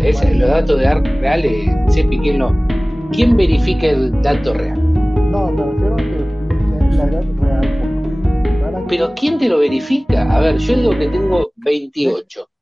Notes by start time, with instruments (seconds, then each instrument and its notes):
Already playing: felt piano G#2 D#3 G#3 B3 D#4, nylon-string guitar G#4
0.02 808-style bass G#1, felt piano G#3, kick, open hi-hat
0.23 808-style bass D#1, felt piano D#3, nylon-string guitar C#4, kick, closed hi-hat
0.44 felt piano F#3, closed hi-hat
0.54 nylon-string guitar D#4, closed hi-hat
0.64 closed hi-hat
0.84 808-style bass D#1, nylon-string guitar C#4, felt piano D#4, kick
1.05 felt piano D#5, snare, closed hi-hat
1.25 808-style bass F#1, felt piano D#3, nylon-string guitar D#4, closed hi-hat
1.46 808-style bass D#1, felt piano F#3, nylon-string guitar E4, closed hi-hat
1.66 808-style bass D#1, felt piano A#3, nylon-string guitar F#4, kick, closed hi-hat
1.87 808-style bass D#1, felt piano D#3, nylon-string guitar G#4, kick, closed hi-hat
2.08 felt piano F#3, closed hi-hat
2.19 nylon-string guitar A#4
2.29 nylon-string guitar F#4, closed hi-hat
2.49 808-style bass D#1, felt piano F#4, kick
2.69 nylon-string guitar E4, felt piano D#5, snare, closed hi-hat
2.90 felt piano D#3, closed hi-hat
3.01 closed hi-hat
3.11 felt piano F#3, nylon-string guitar D#4
3.22 808-style bass D#1, kick, cross-stick
3.31 808-style bass D#1, felt piano A#3, kick, cross-stick, open hi-hat
3.52 808-style bass G#1, felt piano G#2, nylon-string guitar B3, kick, closed hi-hat
3.72 felt piano D#3, closed hi-hat
3.83 nylon-string guitar D#4, closed hi-hat
3.93 closed hi-hat
4.13 808-style bass G#1, felt piano B3, nylon-string guitar C#4, kick
4.34 felt piano D#4, snare, closed hi-hat
4.55 felt piano G#2, nylon-string guitar D#4, closed hi-hat
4.75 808-style bass D#2, felt piano D#3, nylon-string guitar E4, closed hi-hat
4.95 808-style bass G#1, felt piano G#3, nylon-string guitar F#4, kick, closed hi-hat
5.16 808-style bass G#1, felt piano G#2, nylon-string guitar G#4, kick, closed hi-hat
5.37 felt piano D#3, closed hi-hat
5.48 nylon-string guitar A#4
5.57 nylon-string guitar G#4, closed hi-hat
5.78 808-style bass G#1, felt piano B3, kick
5.98 felt piano D#4, snare, closed hi-hat
6.19 felt piano G#2, closed hi-hat
6.30 closed hi-hat
6.40 felt piano D#3
6.50 808-style bass F#1, kick, cross-stick
6.60 808-style bass G#1, felt piano G#3, kick, open hi-hat
6.81 808-style bass D#1, felt piano D#3, nylon-string guitar C#4, kick, closed hi-hat
7.01 felt piano F#3, closed hi-hat
7.12 nylon-string guitar D#4, closed hi-hat
7.22 closed hi-hat
7.42 808-style bass D#1, nylon-string guitar C#4, felt piano D#4, kick
7.62 felt piano D#5, snare, closed hi-hat
7.83 808-style bass F#1, felt piano D#3, nylon-string guitar D#4, closed hi-hat
8.04 808-style bass D#1, felt piano F#3, nylon-string guitar E4, closed hi-hat
8.24 808-style bass D#1, felt piano A#3, nylon-string guitar F#4, kick, closed hi-hat
8.45 nylon-string guitar G#4, kick, snare
8.76 nylon-string guitar A#4
8.86 nylon-string guitar F#4
9.27 nylon-string guitar E4
9.68 nylon-string guitar D#4
10.09 808-style bass G#1, felt piano G#2, nylon-string guitar B3, string section G#4 D#5 B5, kick, closed hi-hat
10.30 808-style bass G#1, felt piano D#3, kick, closed hi-hat
10.41 nylon-string guitar D#4
10.50 closed hi-hat
10.61 closed hi-hat
10.71 felt piano B3, nylon-string guitar C#4, closed hi-hat
10.92 felt piano D#4, snare, closed hi-hat
11.12 felt piano G#2, nylon-string guitar D#4, closed hi-hat
11.33 felt piano D#3, nylon-string guitar E4, closed hi-hat